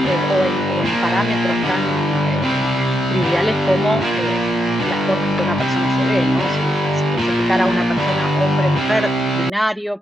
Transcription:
\new Staff \with { instrumentName = "Overdriven electric guitar" } { \clef bass \time 4/4 \key g \minor \tempo 4 = 151 <g, d g>2 <bes, f bes>2 | <g, d g>2 <c g c'>2 | <g, d g>2 <bes, f bes>2 | <g, d g>2 <c g c'>2 |
<g, d g>2 <bes, f bes>2 | <g, d g>2 <c g c'>2 | }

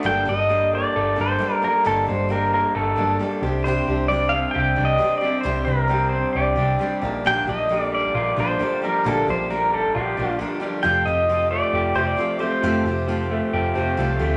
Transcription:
<<
  \new Staff \with { instrumentName = "Pedal steel guitar" } { \time 4/4 \key g \minor \tempo 4 = 134 g''8 ees''4 d''4 c''4 bes'8 | a'8 c''8 bes'8 bes'8 a'4 r4 | c''4 d''8 f''8 g''8. ees''8. d''8 | c''8 bes'4 c''8 d''4. r8 |
g''8 ees''4 d''4 c''4 bes'8 | a'8 c''8 bes'8 a'8 g'4 r4 | g''8 ees''4 d''4 c''16 d''8. c''8~ | c''2. r4 | }
  \new Staff \with { instrumentName = "Grand piano" } { \time 4/4 \key g \minor << { r1 | r1 | r1 | r1 |
r1 | r1 | r1 | r2 r8 a''16 f''16 d''4 | } \\ { <bes g' a'>4 <bes g' a'>8 <bes g' a'>8 <bes g' a'>4 <bes g' a'>4 | <bes g' a'>4 <bes g' a'>8 <bes g' a'>8 <bes g' a'>4 <bes g' a'>8 <d' g' c''>8~ | <d' g' c''>4 <d' g' c''>8 <d' g'>8 <d' g' c''>4 <d' g' c''>4 | <d' g' c''>4 <d' g' c''>8 <d' g'>8 <d' g' c''>4 <d' g' c''>8 <d' g' bes'>8~ |
<d' g' bes'>4 <d' g' bes'>8 <d' g' bes'>8 <d' g' bes'>4 <d' g' bes'>4 | <d' g' bes'>4 <d' g' bes'>8 <d' bes'>8 <d' g' bes'>4 <d' g' bes'>4 | <f' g' a'>4 <f' g' a'>8 <f' g' a'>8 <f' g' a'>4 <f' g' a'>4 | <f' g' a'>4 <f' g' a'>8 <f' g' a'>8 <f' g' a'>4 <f' g' a'>4 | } >> }
  \new Staff \with { instrumentName = "Steel-string acoustic guitar" } { \time 4/4 \key g \minor <g, d g bes d' a'>8 <g bes d' a'>8 <g bes d' a'>4. <g bes d' a'>8 <g bes d' a'>8 <g bes d' a'>8 | <g, d g bes d' a'>8 <g bes d' a'>8 <g bes d' a'>4. <g bes d' a'>8 <g bes d' a'>8 <c' d' g'>8 | <c g c' d' g'>8 <c' d' g'>8 <g c' d' g'>4. <c' d' g'>8 <g c' d' g'>8 <c' d' g'>8 | <c g c' d' g'>8 <c' d' g'>8 <g c' d' g'>4. <c' d' g'>8 <g c' d' g'>8 <f bes d' g'>8 |
<bes, d f bes d' g'>8 <f bes d' g'>8 <f bes d' g'>4. <f bes d' g'>8 <f bes d' g'>8 <f bes d' g'>8 | <bes, d f bes d' g'>8 <f bes d' g'>8 <f bes d' g'>4. <f bes d' g'>8 <f bes d' g'>8 <f bes d' g'>8 | <f a c' f' g'>8 <c' f' g'>8 <a c' f' g'>4. <c' f' g'>8 <a c' f' g'>8 <c' f' g'>8 | <f a c' f' g'>8 <c' f' g'>8 <a c' f' g'>4. <c' f' g'>8 <a c' f' g'>8 <c' f' g'>8 | }
  \new Staff \with { instrumentName = "Clean electric guitar" } { \clef bass \time 4/4 \key g \minor g,4 g8 bes8 a'8 d'8 g8 bes8 | g,4 g8 bes8 a'8 d'8 g8 c8 | c4 g8 c'8 g'8 d'8 g8 c'8 | c4 g8 c'8 g'8 d'8 g8 bes,8 |
bes,4 d8 g8 f'8 d'8 d8 g8 | bes,4 d8 g8 f'8 d'8 d8 g8 | f4 f8 a8 g'8 c'8 f8 a8 | f4 f8 a8 g'8 c'8 f8 a8 | }
  \new Staff \with { instrumentName = "Picked electric bass" } { \clef bass \time 4/4 \key g \minor g,,8 g,,4. g,,8 g,,8 r4 | g,,8 g,,4. g,,8 g,,8 r8 c,8~ | c,8 c,4. c,8 c,8 r4 | c,8 c,4. c,8 c,8 r8 bes,,8~ |
bes,,8 bes,,4. bes,,8 bes,,8 r4 | bes,,8 bes,,4. bes,,8 bes,,8 r4 | f,,8 f,,4. f,,8 f,,8 r4 | f,,8 f,,4. f,,8 f,,8 c,8 d,8 | }
>>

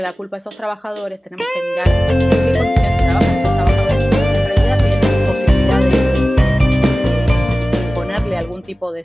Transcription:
<<
  \new Staff \with { instrumentName = "Electric slide guitar" } { \time 4/4 \key f \mixolydian \tempo 4 = 133 r2. c''4 | d''8 c''4 f''2~ f''8 | d''8 c''8 d''2 c''4 | d''8 c''4. ees''8 d''4. |
d''2. r4 | }
  \new Staff \with { instrumentName = "Steel-string acoustic guitar" } { \time 4/4 \key f \mixolydian r1 | <f c' f' a'>8 <c' f' a'>8 <f c' f' a'>8 <c' f' a'>8 <f c' f' a'>8 <c' f' a'>8 <f c' f' a'>8 <g bes d' g'>8 | <g, d g bes d' g'>8 <g bes d' g'>8 <g, d g bes d' g'>8 <g bes d' g'>8 <g bes d' g'>8 <g bes d' g'>8 <g, d g bes d' g'>8 <g bes d' g'>8 | <c g c' ees' g'>8 <c' ees' g'>8 <c g c' ees' g'>8 <c' ees' g'>8 <g c' ees' g'>8 <c' ees' g'>8 <c g c' ees' g'>8 <f bes d' bes'>8 |
<bes, d f bes d' bes'>8 <f bes d' bes'>8 <bes, d f bes d' bes'>8 <f bes d' bes'>8 <f bes d' bes'>8 <f bes d' bes'>8 <bes, d f bes d' bes'>8 <f bes d' bes'>8 | }
  \new Staff \with { instrumentName = "Picked electric bass" } { \clef bass \time 4/4 \key f \mixolydian r1 | f,,8 f,,4. f,,4. g,,8~ | g,,8 g,,4. g,,2 | c,8 c,4. c,4. bes,,8~ |
bes,,8 bes,,4. bes,,4 g,,8 a,,8 | }
  \new DrumStaff \with { instrumentName = "Drums" } \drummode { \time 4/4 hh4 hh4 hh4 hh4 | <hh bd>8 hh16 hh16 <hh sn>8 hh8 <hh bd>8 <hh bd>16 hh16 <hh sn>8 hh8 | <hh bd>8 hh16 hh16 <hh sn>8 hh8 <hh bd>8 <hh bd>16 hh16 <hh sn>8 hh8 | <hh bd>8 hh16 hh16 <hh sn>8 hh8 <hh bd>8 <hh bd>16 hh16 <hh sn>8 hh8 |
<hh bd>8 hh16 hh16 <hh sn>8 hh8 <hh bd>8 <hh bd>16 hh16 sn8 toml16 bd16 | }
>>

